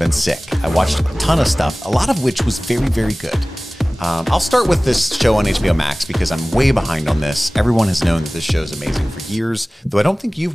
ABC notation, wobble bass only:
X:1
M:4/4
L:1/16
Q:"Swing 16ths" 1/4=128
K:Em
V:1 name="Wobble bass" clef=bass
D,, z4 D,,4 A,,,2 D,, D,,2 z2 | E,,, z6 E,,, E,,,2 z6 | E,,, z6 G,,,2 E,,, z2 E,,,3 E,,, | E,,, z6 E,,, E,,,2 z6 |
E,,, z8 z2 E,,,2 z3 |]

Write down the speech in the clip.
been sick. I watched a ton of stuff, a lot of which was very, very good. Um, I'll start with this show on HBO Max because I'm way behind on this. Everyone has known that this show is amazing for years, though I don't think you've